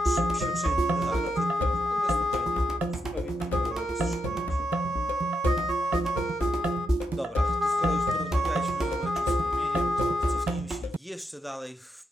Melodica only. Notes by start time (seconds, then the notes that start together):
Already playing: G#4
0.40 D#5
0.63 C#5
1.11 A#4
1.36 G#4
3.52 G#4
3.70 C#5
3.76 A#4
4.25 C#5
4.49 C#5
5.46 D#5
5.68 C#5
5.93 D#5
6.04 C#5
6.16 A#4
6.40 G#4
7.35 G#4
7.60 G#4
8.08 D#5
8.24 D#5
8.33 C#5
8.81 A#4
9.04 G#4